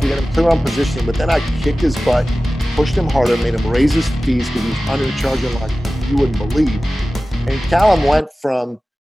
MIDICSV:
0, 0, Header, 1, 6, 480
1, 0, Start_track
1, 0, Tempo, 647948
1, 20, Time_signature, 4, 2, 24, 8
1, 6078, End_track
2, 0, Start_track
2, 0, Title_t, "Distorted electric guitar"
2, 0, Program_c, 0, 30
2, 12, Note_on_c, 0, 39, 100
2, 16, Note_on_c, 0, 46, 108
2, 123, Note_off_c, 0, 39, 0
2, 123, Note_off_c, 0, 46, 0
2, 132, Note_on_c, 0, 39, 75
2, 132, Note_on_c, 0, 46, 73
2, 247, Note_off_c, 0, 39, 0
2, 248, Note_off_c, 0, 46, 0
2, 256, Note_on_c, 0, 39, 65
2, 257, Note_on_c, 0, 46, 76
2, 370, Note_off_c, 0, 39, 0
2, 375, Note_off_c, 0, 46, 0
2, 379, Note_on_c, 0, 39, 74
2, 384, Note_on_c, 0, 46, 64
2, 480, Note_off_c, 0, 46, 0
2, 489, Note_on_c, 0, 46, 85
2, 494, Note_on_c, 0, 53, 120
2, 500, Note_off_c, 0, 39, 0
2, 594, Note_off_c, 0, 46, 0
2, 603, Note_on_c, 0, 46, 70
2, 606, Note_on_c, 0, 39, 65
2, 610, Note_off_c, 0, 53, 0
2, 713, Note_off_c, 0, 39, 0
2, 721, Note_off_c, 0, 46, 0
2, 722, Note_on_c, 0, 39, 70
2, 730, Note_on_c, 0, 46, 63
2, 834, Note_off_c, 0, 39, 0
2, 835, Note_off_c, 0, 46, 0
2, 843, Note_on_c, 0, 39, 57
2, 844, Note_on_c, 0, 46, 70
2, 957, Note_off_c, 0, 46, 0
2, 960, Note_on_c, 0, 45, 90
2, 960, Note_on_c, 0, 52, 101
2, 972, Note_off_c, 0, 39, 0
2, 1076, Note_off_c, 0, 45, 0
2, 1077, Note_on_c, 0, 39, 69
2, 1079, Note_on_c, 0, 46, 71
2, 1083, Note_off_c, 0, 52, 0
2, 1192, Note_off_c, 0, 39, 0
2, 1197, Note_off_c, 0, 46, 0
2, 1201, Note_on_c, 0, 39, 75
2, 1206, Note_on_c, 0, 46, 75
2, 1312, Note_off_c, 0, 39, 0
2, 1317, Note_off_c, 0, 46, 0
2, 1321, Note_on_c, 0, 39, 74
2, 1326, Note_on_c, 0, 46, 81
2, 1432, Note_off_c, 0, 39, 0
2, 1435, Note_off_c, 0, 46, 0
2, 1441, Note_on_c, 0, 39, 84
2, 1444, Note_on_c, 0, 46, 102
2, 1556, Note_off_c, 0, 46, 0
2, 1559, Note_off_c, 0, 39, 0
2, 1565, Note_on_c, 0, 46, 71
2, 1567, Note_on_c, 0, 39, 60
2, 1674, Note_off_c, 0, 46, 0
2, 1678, Note_off_c, 0, 39, 0
2, 1683, Note_on_c, 0, 46, 68
2, 1687, Note_on_c, 0, 39, 58
2, 1804, Note_off_c, 0, 39, 0
2, 1807, Note_off_c, 0, 46, 0
2, 1813, Note_on_c, 0, 39, 59
2, 1816, Note_on_c, 0, 46, 67
2, 1917, Note_off_c, 0, 39, 0
2, 1923, Note_off_c, 0, 46, 0
2, 1926, Note_on_c, 0, 39, 110
2, 1932, Note_on_c, 0, 46, 103
2, 2046, Note_off_c, 0, 39, 0
2, 2049, Note_off_c, 0, 46, 0
2, 2059, Note_on_c, 0, 39, 67
2, 2062, Note_on_c, 0, 46, 77
2, 2172, Note_off_c, 0, 39, 0
2, 2173, Note_off_c, 0, 46, 0
2, 2181, Note_on_c, 0, 39, 60
2, 2182, Note_on_c, 0, 46, 70
2, 2284, Note_off_c, 0, 39, 0
2, 2293, Note_on_c, 0, 39, 70
2, 2294, Note_off_c, 0, 46, 0
2, 2303, Note_on_c, 0, 46, 66
2, 2402, Note_off_c, 0, 46, 0
2, 2411, Note_on_c, 0, 46, 94
2, 2417, Note_off_c, 0, 39, 0
2, 2420, Note_on_c, 0, 53, 97
2, 2529, Note_off_c, 0, 46, 0
2, 2533, Note_off_c, 0, 53, 0
2, 2538, Note_on_c, 0, 46, 72
2, 2540, Note_on_c, 0, 39, 75
2, 2648, Note_off_c, 0, 39, 0
2, 2648, Note_off_c, 0, 46, 0
2, 2657, Note_on_c, 0, 39, 70
2, 2657, Note_on_c, 0, 46, 69
2, 2766, Note_off_c, 0, 39, 0
2, 2771, Note_off_c, 0, 46, 0
2, 2775, Note_on_c, 0, 39, 55
2, 2780, Note_on_c, 0, 46, 73
2, 2888, Note_off_c, 0, 46, 0
2, 2891, Note_on_c, 0, 45, 83
2, 2897, Note_on_c, 0, 52, 106
2, 2898, Note_off_c, 0, 39, 0
2, 3009, Note_off_c, 0, 45, 0
2, 3011, Note_on_c, 0, 39, 63
2, 3012, Note_off_c, 0, 52, 0
2, 3014, Note_on_c, 0, 46, 72
2, 3126, Note_off_c, 0, 39, 0
2, 3126, Note_off_c, 0, 46, 0
2, 3135, Note_on_c, 0, 39, 64
2, 3135, Note_on_c, 0, 46, 74
2, 3252, Note_off_c, 0, 39, 0
2, 3252, Note_off_c, 0, 46, 0
2, 3255, Note_on_c, 0, 40, 83
2, 3255, Note_on_c, 0, 47, 99
2, 3263, Note_on_c, 0, 52, 100
2, 3491, Note_off_c, 0, 40, 0
2, 3491, Note_off_c, 0, 47, 0
2, 3495, Note_off_c, 0, 52, 0
2, 3495, Note_on_c, 0, 44, 85
2, 3502, Note_on_c, 0, 51, 90
2, 3506, Note_on_c, 0, 56, 86
2, 3725, Note_off_c, 0, 56, 0
2, 3729, Note_off_c, 0, 44, 0
2, 3731, Note_off_c, 0, 51, 0
2, 3732, Note_on_c, 0, 49, 74
2, 3733, Note_on_c, 0, 56, 93
2, 3850, Note_off_c, 0, 49, 0
2, 3850, Note_off_c, 0, 56, 0
2, 3863, Note_on_c, 0, 39, 82
2, 3869, Note_on_c, 0, 46, 97
2, 3975, Note_off_c, 0, 39, 0
2, 3978, Note_off_c, 0, 46, 0
2, 3979, Note_on_c, 0, 40, 81
2, 3984, Note_on_c, 0, 47, 101
2, 4093, Note_off_c, 0, 40, 0
2, 4095, Note_off_c, 0, 47, 0
2, 4098, Note_on_c, 0, 46, 67
2, 4101, Note_on_c, 0, 39, 59
2, 4212, Note_off_c, 0, 39, 0
2, 4216, Note_off_c, 0, 46, 0
2, 4220, Note_on_c, 0, 39, 58
2, 4225, Note_on_c, 0, 46, 65
2, 4334, Note_off_c, 0, 39, 0
2, 4337, Note_off_c, 0, 46, 0
2, 4343, Note_on_c, 0, 39, 54
2, 4346, Note_on_c, 0, 46, 68
2, 4459, Note_off_c, 0, 39, 0
2, 4464, Note_off_c, 0, 46, 0
2, 4468, Note_on_c, 0, 39, 67
2, 4471, Note_on_c, 0, 46, 69
2, 4578, Note_off_c, 0, 46, 0
2, 4579, Note_off_c, 0, 39, 0
2, 4587, Note_on_c, 0, 46, 63
2, 4588, Note_on_c, 0, 39, 59
2, 4701, Note_off_c, 0, 39, 0
2, 4704, Note_off_c, 0, 46, 0
2, 4710, Note_on_c, 0, 39, 56
2, 4714, Note_on_c, 0, 46, 52
2, 4817, Note_off_c, 0, 39, 0
2, 4823, Note_off_c, 0, 46, 0
2, 4826, Note_on_c, 0, 39, 52
2, 4832, Note_on_c, 0, 46, 64
2, 4936, Note_off_c, 0, 39, 0
2, 4939, Note_off_c, 0, 46, 0
2, 4945, Note_on_c, 0, 39, 62
2, 4948, Note_on_c, 0, 46, 63
2, 5063, Note_off_c, 0, 39, 0
2, 5064, Note_off_c, 0, 46, 0
2, 5069, Note_on_c, 0, 42, 87
2, 5078, Note_on_c, 0, 49, 99
2, 5178, Note_off_c, 0, 42, 0
2, 5182, Note_off_c, 0, 49, 0
2, 5190, Note_on_c, 0, 39, 61
2, 5195, Note_on_c, 0, 46, 70
2, 5298, Note_off_c, 0, 39, 0
2, 5308, Note_off_c, 0, 46, 0
2, 5432, Note_on_c, 0, 39, 57
2, 5434, Note_on_c, 0, 46, 63
2, 5546, Note_off_c, 0, 39, 0
2, 5548, Note_off_c, 0, 46, 0
2, 5556, Note_on_c, 0, 40, 85
2, 5563, Note_on_c, 0, 47, 81
2, 5661, Note_off_c, 0, 40, 0
2, 5664, Note_off_c, 0, 47, 0
2, 5679, Note_on_c, 0, 39, 51
2, 5680, Note_on_c, 0, 46, 57
2, 5784, Note_off_c, 0, 39, 0
2, 5787, Note_off_c, 0, 46, 0
2, 5793, Note_on_c, 0, 39, 95
2, 5796, Note_on_c, 0, 46, 95
2, 5899, Note_off_c, 0, 39, 0
2, 5901, Note_off_c, 0, 46, 0
2, 5914, Note_on_c, 0, 40, 89
2, 5918, Note_on_c, 0, 47, 90
2, 6020, Note_off_c, 0, 40, 0
2, 6022, Note_off_c, 0, 47, 0
2, 6030, Note_on_c, 0, 39, 61
2, 6033, Note_on_c, 0, 46, 63
2, 6078, Note_off_c, 0, 39, 0
2, 6078, Note_off_c, 0, 46, 0
2, 6078, End_track
3, 0, Start_track
3, 0, Title_t, "Fretless electric bass"
3, 0, Program_c, 1, 35
3, 20, Note_on_c, 1, 27, 91
3, 130, Note_off_c, 1, 27, 0
3, 134, Note_on_c, 1, 27, 91
3, 249, Note_off_c, 1, 27, 0
3, 260, Note_on_c, 1, 27, 80
3, 372, Note_off_c, 1, 27, 0
3, 378, Note_on_c, 1, 27, 88
3, 491, Note_off_c, 1, 27, 0
3, 498, Note_on_c, 1, 34, 98
3, 610, Note_off_c, 1, 34, 0
3, 621, Note_on_c, 1, 27, 71
3, 732, Note_off_c, 1, 27, 0
3, 736, Note_on_c, 1, 27, 73
3, 850, Note_off_c, 1, 27, 0
3, 856, Note_on_c, 1, 27, 74
3, 970, Note_off_c, 1, 27, 0
3, 976, Note_on_c, 1, 33, 91
3, 1090, Note_off_c, 1, 33, 0
3, 1095, Note_on_c, 1, 27, 86
3, 1209, Note_off_c, 1, 27, 0
3, 1217, Note_on_c, 1, 27, 77
3, 1330, Note_off_c, 1, 27, 0
3, 1335, Note_on_c, 1, 27, 83
3, 1449, Note_off_c, 1, 27, 0
3, 1453, Note_on_c, 1, 27, 100
3, 1568, Note_off_c, 1, 27, 0
3, 1578, Note_on_c, 1, 27, 77
3, 1686, Note_off_c, 1, 27, 0
3, 1691, Note_on_c, 1, 27, 78
3, 1807, Note_off_c, 1, 27, 0
3, 1817, Note_on_c, 1, 27, 90
3, 1930, Note_off_c, 1, 27, 0
3, 1936, Note_on_c, 1, 27, 87
3, 2050, Note_off_c, 1, 27, 0
3, 2056, Note_on_c, 1, 27, 87
3, 2170, Note_off_c, 1, 27, 0
3, 2177, Note_on_c, 1, 27, 89
3, 2291, Note_off_c, 1, 27, 0
3, 2296, Note_on_c, 1, 27, 78
3, 2410, Note_off_c, 1, 27, 0
3, 2424, Note_on_c, 1, 34, 89
3, 2531, Note_off_c, 1, 34, 0
3, 2536, Note_on_c, 1, 27, 70
3, 2648, Note_off_c, 1, 27, 0
3, 2652, Note_on_c, 1, 27, 75
3, 2768, Note_off_c, 1, 27, 0
3, 2774, Note_on_c, 1, 27, 83
3, 2889, Note_off_c, 1, 27, 0
3, 2896, Note_on_c, 1, 33, 90
3, 3010, Note_off_c, 1, 33, 0
3, 3016, Note_on_c, 1, 27, 80
3, 3128, Note_off_c, 1, 27, 0
3, 3132, Note_on_c, 1, 27, 75
3, 3248, Note_off_c, 1, 27, 0
3, 3257, Note_on_c, 1, 28, 86
3, 3482, Note_off_c, 1, 28, 0
3, 3500, Note_on_c, 1, 32, 99
3, 3724, Note_off_c, 1, 32, 0
3, 3744, Note_on_c, 1, 37, 94
3, 3855, Note_off_c, 1, 37, 0
3, 3858, Note_on_c, 1, 27, 76
3, 3971, Note_off_c, 1, 27, 0
3, 3976, Note_on_c, 1, 28, 92
3, 4090, Note_off_c, 1, 28, 0
3, 4094, Note_on_c, 1, 27, 83
3, 4209, Note_off_c, 1, 27, 0
3, 4216, Note_on_c, 1, 27, 68
3, 4330, Note_off_c, 1, 27, 0
3, 4337, Note_on_c, 1, 27, 75
3, 4451, Note_off_c, 1, 27, 0
3, 4457, Note_on_c, 1, 27, 59
3, 4570, Note_off_c, 1, 27, 0
3, 4579, Note_on_c, 1, 27, 71
3, 4690, Note_off_c, 1, 27, 0
3, 4694, Note_on_c, 1, 27, 67
3, 4809, Note_off_c, 1, 27, 0
3, 4820, Note_on_c, 1, 27, 75
3, 4932, Note_off_c, 1, 27, 0
3, 4940, Note_on_c, 1, 27, 74
3, 5052, Note_off_c, 1, 27, 0
3, 5058, Note_on_c, 1, 30, 70
3, 5171, Note_off_c, 1, 30, 0
3, 5183, Note_on_c, 1, 27, 72
3, 5293, Note_off_c, 1, 27, 0
3, 5421, Note_on_c, 1, 27, 67
3, 5532, Note_off_c, 1, 27, 0
3, 5536, Note_on_c, 1, 28, 84
3, 5649, Note_off_c, 1, 28, 0
3, 5660, Note_on_c, 1, 27, 83
3, 5772, Note_off_c, 1, 27, 0
3, 5778, Note_on_c, 1, 27, 79
3, 5890, Note_off_c, 1, 27, 0
3, 5902, Note_on_c, 1, 28, 87
3, 6013, Note_off_c, 1, 28, 0
3, 6023, Note_on_c, 1, 27, 78
3, 6078, Note_off_c, 1, 27, 0
3, 6078, End_track
4, 0, Start_track
4, 0, Title_t, "Muted distorted electric guitar strokes"
4, 5306, Note_on_c, 9, 29, 55
4, 5381, Note_off_c, 9, 29, 0
4, 6078, End_track
5, 0, Start_track
5, 0, Title_t, "Muted fretless electric bass strokes"
5, 5301, Note_on_c, 9, 29, 39
5, 5375, Note_off_c, 9, 29, 0
5, 6078, End_track
6, 0, Start_track
6, 0, Title_t, "Drums"
6, 15, Note_on_c, 9, 49, 58
6, 17, Note_on_c, 9, 36, 109
6, 89, Note_off_c, 9, 49, 0
6, 91, Note_off_c, 9, 36, 0
6, 137, Note_on_c, 9, 36, 88
6, 211, Note_off_c, 9, 36, 0
6, 257, Note_on_c, 9, 36, 103
6, 331, Note_off_c, 9, 36, 0
6, 377, Note_on_c, 9, 36, 92
6, 451, Note_off_c, 9, 36, 0
6, 497, Note_on_c, 9, 49, 58
6, 498, Note_on_c, 9, 38, 119
6, 571, Note_off_c, 9, 49, 0
6, 572, Note_off_c, 9, 38, 0
6, 617, Note_on_c, 9, 36, 87
6, 691, Note_off_c, 9, 36, 0
6, 738, Note_on_c, 9, 36, 99
6, 812, Note_off_c, 9, 36, 0
6, 856, Note_on_c, 9, 36, 99
6, 930, Note_off_c, 9, 36, 0
6, 975, Note_on_c, 9, 36, 110
6, 976, Note_on_c, 9, 49, 57
6, 1049, Note_off_c, 9, 36, 0
6, 1050, Note_off_c, 9, 49, 0
6, 1096, Note_on_c, 9, 36, 97
6, 1170, Note_off_c, 9, 36, 0
6, 1215, Note_on_c, 9, 36, 94
6, 1289, Note_off_c, 9, 36, 0
6, 1335, Note_on_c, 9, 36, 87
6, 1409, Note_off_c, 9, 36, 0
6, 1456, Note_on_c, 9, 38, 117
6, 1456, Note_on_c, 9, 49, 69
6, 1530, Note_off_c, 9, 49, 0
6, 1531, Note_off_c, 9, 38, 0
6, 1575, Note_on_c, 9, 36, 99
6, 1649, Note_off_c, 9, 36, 0
6, 1694, Note_on_c, 9, 36, 85
6, 1768, Note_off_c, 9, 36, 0
6, 1813, Note_on_c, 9, 36, 92
6, 1887, Note_off_c, 9, 36, 0
6, 1933, Note_on_c, 9, 36, 104
6, 1938, Note_on_c, 9, 49, 66
6, 2007, Note_off_c, 9, 36, 0
6, 2012, Note_off_c, 9, 49, 0
6, 2053, Note_on_c, 9, 36, 90
6, 2127, Note_off_c, 9, 36, 0
6, 2172, Note_on_c, 9, 36, 105
6, 2246, Note_off_c, 9, 36, 0
6, 2293, Note_on_c, 9, 36, 96
6, 2367, Note_off_c, 9, 36, 0
6, 2417, Note_on_c, 9, 38, 120
6, 2417, Note_on_c, 9, 49, 69
6, 2491, Note_off_c, 9, 38, 0
6, 2491, Note_off_c, 9, 49, 0
6, 2533, Note_on_c, 9, 36, 91
6, 2607, Note_off_c, 9, 36, 0
6, 2653, Note_on_c, 9, 36, 93
6, 2727, Note_off_c, 9, 36, 0
6, 2773, Note_on_c, 9, 36, 83
6, 2847, Note_off_c, 9, 36, 0
6, 2894, Note_on_c, 9, 36, 100
6, 2899, Note_on_c, 9, 49, 56
6, 2968, Note_off_c, 9, 36, 0
6, 2973, Note_off_c, 9, 49, 0
6, 3013, Note_on_c, 9, 36, 89
6, 3087, Note_off_c, 9, 36, 0
6, 3133, Note_on_c, 9, 36, 87
6, 3207, Note_off_c, 9, 36, 0
6, 3379, Note_on_c, 9, 38, 68
6, 3453, Note_off_c, 9, 38, 0
6, 3494, Note_on_c, 9, 48, 70
6, 3568, Note_off_c, 9, 48, 0
6, 3608, Note_on_c, 9, 45, 92
6, 3682, Note_off_c, 9, 45, 0
6, 3733, Note_on_c, 9, 43, 90
6, 3807, Note_off_c, 9, 43, 0
6, 3854, Note_on_c, 9, 36, 76
6, 3855, Note_on_c, 9, 57, 103
6, 3928, Note_off_c, 9, 36, 0
6, 3929, Note_off_c, 9, 57, 0
6, 3975, Note_on_c, 9, 36, 73
6, 4049, Note_off_c, 9, 36, 0
6, 4094, Note_on_c, 9, 36, 85
6, 4168, Note_off_c, 9, 36, 0
6, 4214, Note_on_c, 9, 36, 84
6, 4288, Note_off_c, 9, 36, 0
6, 4333, Note_on_c, 9, 38, 104
6, 4333, Note_on_c, 9, 53, 64
6, 4335, Note_on_c, 9, 36, 86
6, 4407, Note_off_c, 9, 53, 0
6, 4408, Note_off_c, 9, 38, 0
6, 4409, Note_off_c, 9, 36, 0
6, 4455, Note_on_c, 9, 36, 82
6, 4529, Note_off_c, 9, 36, 0
6, 4575, Note_on_c, 9, 36, 82
6, 4649, Note_off_c, 9, 36, 0
6, 4696, Note_on_c, 9, 36, 83
6, 4770, Note_off_c, 9, 36, 0
6, 4817, Note_on_c, 9, 53, 54
6, 4818, Note_on_c, 9, 36, 73
6, 4892, Note_off_c, 9, 36, 0
6, 4892, Note_off_c, 9, 53, 0
6, 4938, Note_on_c, 9, 36, 75
6, 5012, Note_off_c, 9, 36, 0
6, 5059, Note_on_c, 9, 36, 76
6, 5133, Note_off_c, 9, 36, 0
6, 5180, Note_on_c, 9, 36, 76
6, 5254, Note_off_c, 9, 36, 0
6, 5298, Note_on_c, 9, 36, 76
6, 5298, Note_on_c, 9, 38, 102
6, 5298, Note_on_c, 9, 53, 62
6, 5372, Note_off_c, 9, 38, 0
6, 5372, Note_off_c, 9, 53, 0
6, 5373, Note_off_c, 9, 36, 0
6, 5419, Note_on_c, 9, 36, 77
6, 5493, Note_off_c, 9, 36, 0
6, 5539, Note_on_c, 9, 36, 74
6, 5613, Note_off_c, 9, 36, 0
6, 5659, Note_on_c, 9, 36, 75
6, 5733, Note_off_c, 9, 36, 0
6, 5774, Note_on_c, 9, 53, 69
6, 5779, Note_on_c, 9, 36, 78
6, 5848, Note_off_c, 9, 53, 0
6, 5853, Note_off_c, 9, 36, 0
6, 5899, Note_on_c, 9, 36, 74
6, 5973, Note_off_c, 9, 36, 0
6, 6018, Note_on_c, 9, 36, 80
6, 6078, Note_off_c, 9, 36, 0
6, 6078, End_track
0, 0, End_of_file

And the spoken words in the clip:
We got him clear on positioning. But then I kicked his butt pushed him harder, made him raise his fees because he was undercharging like you wouldn't believe. And Callum went from